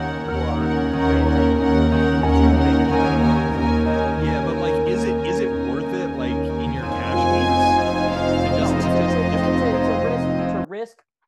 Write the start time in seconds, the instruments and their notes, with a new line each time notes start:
Already playing: cello section D#2, double bass section D#2, harp D#3 D#4, viola section C#4, violin section A#4 F#5, ambient pad A#4 C#5 F#5, grand piano G#5
0.28 cello section D#2, double bass section D#2, viola section C#4, harp D#4, violin section A#4 F#5, grand piano F6
0.61 harp D#3, viola section C#4, violin section A#4 F#5
0.92 cello section D#2, double bass section D#2, harp D#3, viola section C#4, violin section A#4 F#5
1.27 harp D#3, viola section C#4, violin section A#4 F#5
1.58 cello section D#2, double bass section D#2, viola section C#4, harp D#4, violin section A#4 F#5
1.89 harp D#3, viola section C#4, violin section A#4
1.94 violin section F#5
2.23 cello section D#2, double bass section D#2, viola section C#4, harp D#4, violin section A#4 F#5, grand piano G#5
2.56 harp D#3, viola section C#4, violin section A#4 F#5
2.89 cello section D#2, double bass section D#2, harp D#3, viola section C#4, violin section A#4 G#5, ambient pad A#4 C#5 G#5
3.21 harp D#3, viola section C#4, violin section A#4 G#5
3.54 cello section D#2, double bass section D#2, viola section C#4, harp D#4, violin section A#4 G#5
3.86 harp D#3, violin section A#4 G#5, grand piano D#5
3.90 viola section C#4
4.19 cello section D#2, double bass section D#2, viola section C#4, harp D#4, violin section A#4 G#5
4.52 harp D#3, viola section C#4, violin section A#4 G#5
4.84 cello section D#2, double bass section D#2, harp D#3, viola section C#4, violin section A#4 G#5
5.18 harp D#3, viola section C#4, violin section A#4 G#5
5.51 double bass section D#2, cello section D#2, viola section C#4, harp D#4, violin section A#4 G#5
5.82 harp D#3, viola section C#4, violin section A#4 G#5
6.15 cello section D#2, double bass section D#2, viola section C#4, harp D#4, violin section A#4 G#5
6.48 harp D#3, viola section C#4, violin section A#4 G#5
6.79 double bass section F1, cello section F2, harp F2, french horn section C4 D#4, viola section C4 D#4, violin section F4 C5 G#5, ambient pad C5 D#5 F5
7.13 harp F2, grand piano F4 F5
7.47 harp F2
7.78 harp F2
8.12 harp F2, violin section F5
8.44 harp F2
8.76 harp F2, violin section D#5
9.10 harp F2
9.42 harp F2
9.73 harp F2, grand piano C5
10.07 harp F2
10.39 harp F2